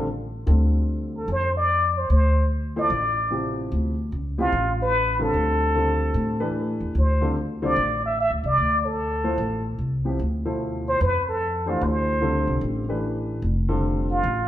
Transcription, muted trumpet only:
1.17 A4
1.32 C5
1.57 D5
1.98 C5
2.11 C5
2.79 D5
4.41 F4
4.82 B4
5.23 A4
6.99 C5
7.65 D5
8.05 E5
8.20 E5
8.46 D5
8.86 A4
10.89 C5
11.02 B4
11.29 A4
11.69 F4
11.84 C5
14.11 F4

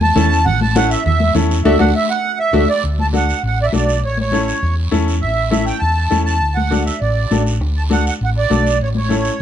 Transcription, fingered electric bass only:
Already playing: E2
0.16 E2
0.46 A1
1.06 E2
1.35 E2
1.65 D2
1.80 D2
2.53 D2
2.84 D2
3.43 A1
3.74 B1
4.04 A1
4.63 E2
4.92 E2
5.22 A1
5.82 E2
6.12 E2
6.41 D2
7.01 A1
7.31 A1
7.61 D2
8.21 A1
8.51 B1
8.81 A1

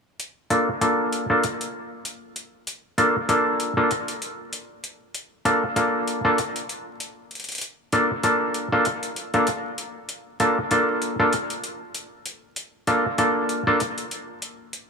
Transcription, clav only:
0.50 A#3 D4 F4 A4
0.81 A#3 D4 F4 A4
1.30 A#3 D4 F4 A4
2.98 A#3 D4 F4 A4
3.29 A#3 D4 F4 A4
3.77 A#3 D4 F4 A4
5.45 A#3 D4 F4 A4
5.76 A#3 D4 F4 A4
6.25 A#3 D4 F4 A4
7.93 A#3 D4 F4 A4
8.23 A#3 D4 F4 A4
8.72 A#3 D4 F4 A4
9.34 A#3 D4 F4 A4
10.40 A#3 D4 F4 A4
10.71 A#3 D4 F4 A4
11.20 A#3 D4 F4 A4
12.88 A#3 D4 F4 A4
13.18 A#3 D4 F4 A4
13.67 A#3 D4 F4 A4

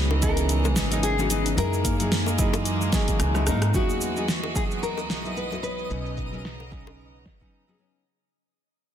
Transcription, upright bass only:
Already playing: C#2
0.76 G#1
1.57 F#2
3.19 C#2
3.47 G#2
3.75 E2
5.09 B1
5.90 B1

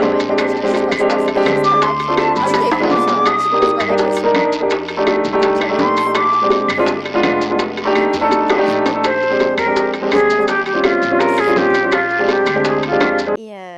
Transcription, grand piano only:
Already playing: G#3 C4 D4 G4
0.28 G#3 C4 D4 G4
0.63 G#3 C4 D4 G4
0.99 G#3 C4 D4 G4
1.35 G#3 C4 D4 G4
1.72 G#3 C4 D4 G#4
2.08 A3 C4 D4 F4
2.44 A3 C4 D4 G4
2.80 G#3 B3 D4 F4
3.16 G#3 B3 D4 G#4
3.52 A#3 D4 D#4 G4
3.89 A#3 D4 D#4 G4
4.24 A#3 D4 D#4 A#4
4.61 A#3 D4 D#4 G4
4.97 A3 D4 D#4 G4
5.33 A3 D4 D#4 G4
5.69 A3 D4 D#4 G4
6.05 A3 D4 D#4 G4
6.41 G#3 C4 D4 G4
6.77 G#3 C4 D4 F4
7.14 G#3 B3 D4 F4
7.50 G#3 B3 D4 F4
7.85 A3 D4 D#4 G4
8.21 A3 D4 D#4 A4
8.57 A3 D4 D#4 G4
8.94 A3 D4 D#4 A4
9.30 G#3 C4 D4 G4
9.66 G#3 C4 D4 G4
10.02 G#3 C4 D4 G4
10.38 G#3 C4 D4 G4
10.74 G3 C4 C#4 F4
11.10 G3 C4 C#4 F4
11.47 G3 C4 C#4 F4
11.83 G3 C4 C#4 F4
12.19 G#3 C4 D4 G4
12.54 G#3 C4 D4 G4
12.91 G#3 C4 D4 G4
13.27 G#3 C4 D4 G#4

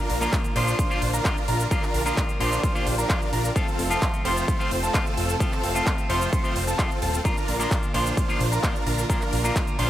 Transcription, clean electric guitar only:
0.20 A#2 F3 A#3 D4 F4
0.55 A#2 F3 A#3 D4 F4
0.90 A#2 F3 A#3 D4 F4
1.24 A#2 F3 A#3 D4 F4
1.70 A#2 F3 A#3 D4 F4
2.05 A#2 F3 A#3 D4 F4
2.40 A#2 F3 A#3 D4 F4
2.74 A#2 F3 A#3 D4 F4
3.09 A#2 F3 A#3 D4 F4
3.55 F3 A3 C4 F4
3.90 F3 A3 C4 F4
4.24 F3 A3 C4 F4
4.59 F3 A3 C4 F4
4.93 F3 A3 C4 F4
5.40 F3 A3 C4 F4
5.74 F3 A3 C4 F4
6.09 F3 A3 C4 F4
6.43 F3 A3 C4 F4
6.78 F3 A3 C4 F4
7.24 A#2 F3 A#3 D4 F4
7.59 A#2 F3 A#3 D4 F4
7.93 A#2 F3 A#3 D4 F4
8.28 A#2 F3 A#3 D4 F4
8.63 A#2 F3 A#3 D4 F4
9.09 A#2 F3 A#3 D4 F4
9.44 A#2 F3 A#3 D4 F4
9.78 A#2 F3 A#3 D4 F4

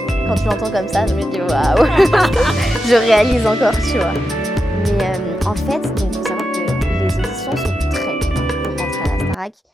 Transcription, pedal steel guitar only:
Already playing: C5
0.09 E5
1.78 C5
2.34 D5
2.71 F#5
3.08 E5
3.46 E5
3.83 D5
4.30 A4
6.26 C#5
6.83 E5
7.19 F#5
7.57 E5
7.94 D5
8.31 D5
8.78 B4

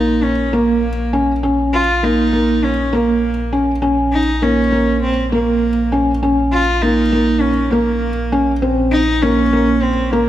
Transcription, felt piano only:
Already playing: A#3
0.53 A#3
1.13 C#4
1.43 C#4
2.03 A#3
2.33 A#3
2.93 A#3
3.53 C#4
3.82 C#4
4.42 A#3
4.72 A#3
5.32 A#3
5.92 C#4
6.23 C#4
6.82 A#3
7.12 A#3
7.72 A#3
8.32 C#4
8.62 C4
9.23 A#3
9.53 A#3
10.13 A#3

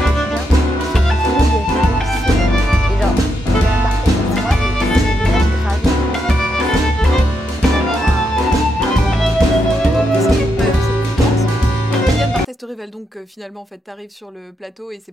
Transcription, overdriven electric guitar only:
Already playing: D4
0.97 F5
1.11 A5
2.01 G5
2.17 G5
2.33 F5
2.48 D5
2.63 D5
4.38 F5
4.52 D5
4.82 A4
5.26 A4
6.15 F5
6.31 D5
6.62 A4
7.05 C5
7.65 D5
7.81 F5
7.97 A5
8.84 C6
8.98 G5
9.14 E5
11.95 C5
12.09 F5
12.40 G5

